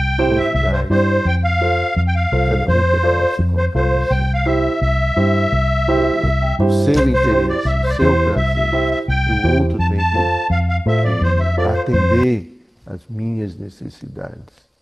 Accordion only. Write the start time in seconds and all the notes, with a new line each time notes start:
Already playing: G5
0.37 E5
0.54 E5
0.73 C5
0.91 C5
1.28 G5
1.44 F5
1.97 F5
2.07 G5
2.15 F5
2.68 C5
3.57 C5
3.75 C5
4.11 G5
4.34 F5
4.46 E5
4.82 E5
6.95 C5
7.14 C5
7.49 D5
7.66 E5
7.84 C5
7.90 D5
7.98 C5
8.36 E5
8.54 E5
8.91 E5
9.09 G5
9.80 A5
9.98 A5
10.51 F5
10.69 F5
10.88 E5
11.04 D5
11.23 C5
11.39 E5
11.58 D5
11.74 C5
11.92 C5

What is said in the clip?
conjugais, né? cada um quer se colocar no centro. Né? O seu interesse, o seu prazer, e o outro tem que, que atender às minhas necessidades.